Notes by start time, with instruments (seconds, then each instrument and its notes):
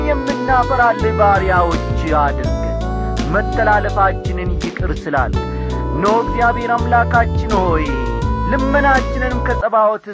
Already playing: fingered electric bass B1, tine electric piano B2 B3 C#4 D4 E4 A4, tenor saxophone B4
0.27 muted fingered electric bass stroke, snare, clap, closed hi-hat
0.48 fingered electric bass F#1
0.63 closed hi-hat
0.83 closed hi-hat
0.99 fingered electric bass E2, tine electric piano E3 B3 D4 F#4, tenor saxophone A4, closed hi-hat
1.04 tine electric piano A4
1.35 fingered electric bass D2, tenor saxophone F4, kick, closed hi-hat
1.57 kick
1.71 fingered electric bass A#1, tine electric piano A#2 A#3 D4 G#4, snare, clap, closed hi-hat
1.76 tine electric piano C5
1.90 kick
2.07 fingered electric bass C2, tenor saxophone D4, closed hi-hat
2.28 closed hi-hat
2.44 fingered electric bass A1, tine electric piano A2 A3 C#4 G4, tenor saxophone E4, kick, closed hi-hat
2.48 tine electric piano B4
2.80 tine electric piano A2 G3 A3 C#4, tenor saxophone F#4, closed hi-hat
2.84 tine electric piano A4
3.17 tenor saxophone F#4, snare, clap, closed hi-hat
3.52 fingered electric bass G1, tine electric piano G3 D4 F#4 A4, closed hi-hat
3.57 tine electric piano B4
3.72 closed hi-hat
3.89 closed hi-hat
4.25 muted fingered electric bass stroke, kick, closed hi-hat
4.46 fingered electric bass F#1, kick
4.61 muted fingered electric bass stroke, snare, clap, closed hi-hat
4.80 fingered electric bass G1, kick
4.96 closed hi-hat
5.17 fingered electric bass A#1, kick, closed hi-hat
5.33 fingered electric bass B1, tine electric piano B2 F#3 C#4 D4, tenor saxophone A4, kick, closed hi-hat
5.37 tine electric piano E4 A4
5.68 tine electric piano B2 F#3 C#4 D4 E4, tenor saxophone B4, closed hi-hat
5.73 tine electric piano G4
5.80 tine electric piano A4
6.05 muted fingered electric bass stroke, snare, clap, closed hi-hat
6.27 fingered electric bass F#1
6.41 closed hi-hat
6.61 closed hi-hat
6.76 fingered electric bass E2, tine electric piano E3 B3 D4 F#4, tenor saxophone A4, closed hi-hat
6.81 tine electric piano G4
6.87 tine electric piano A4
7.14 tenor saxophone A4, kick, closed hi-hat
7.35 kick
7.49 fingered electric bass A#1, tine electric piano A#2 A#3 C#4 G#4, tenor saxophone C5, snare, clap, closed hi-hat
7.54 tine electric piano C5
7.58 tine electric piano D4
7.69 fingered electric bass G1, kick
7.86 fingered electric bass G#1, tenor saxophone A#4, closed hi-hat
8.06 closed hi-hat
8.21 fingered electric bass A1, tine electric piano A2 A3 C#4 G4, tenor saxophone B4, kick, closed hi-hat
8.26 tine electric piano B4
8.58 tine electric piano A2 A3 C#4 G4, tenor saxophone C#5, closed hi-hat
8.62 tine electric piano B4
8.95 snare, clap, closed hi-hat
9.30 fingered electric bass B1, tine electric piano B2 A3 C#4 D4, tenor saxophone B4, closed hi-hat
9.34 tine electric piano B4
9.50 closed hi-hat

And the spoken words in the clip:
የምናፈራልህ ባሪያዎች አድርገን። መተላለፋችንን ይቅር ስላልክ ኖ እግዚአብሔር አምላካችን ሆይ ልመናችንንም ከጸባወት